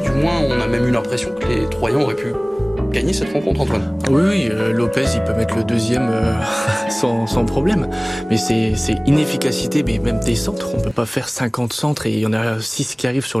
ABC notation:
X:1
M:4/4
L:1/16
Q:"Swing 16ths" 1/4=66
K:F#m
V:1 name="Soft synth lead"
z16 | z8 z2 c4 g2- | g2 f4 f4 z2 e2 c2 |]
V:2 name="Clean electric guitar"
z6 [CEAc]2 z6 [B,^DA=d]2 | z6 [DFGc]2 z6 [A,EGc]2 | z16 |]
V:3 name="Tine electric piano"
c2 B4 A2 G2 =G6 | z2 d2 B c e4 f2 g a3 | [F,CEGA]6- [F,CEGA] z [F,CEGB]6- [F,CEGB] z |]
V:4 name="Tine electric piano"
[G,A,E]6 z6 [=G,A,^D]4 | [F,G,Dc]6 z2 [G,A,E]8 | z16 |]
V:5 name="Fingered electric bass" clef=bass
F,,,4 z2 E,,,2 z3 A,,, B,,,2 z D,, | E,,4 z2 E,,2 F,,2 z E,, z4 | F,,,4 z2 E,,,2 z3 G,,, A,,,2 z A,,, |]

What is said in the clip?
Du moins, on a même eu l'impression que les Troyens auraient pu gagner cette rencontre, Antoine. Ah oui, oui euh, Lopez, il peut mettre le deuxième euh, sans, sans, problème. Mais c'est inefficacité, mais même des centres. On peut pas faire 50 centres et il y en a 6 qui arrivent sur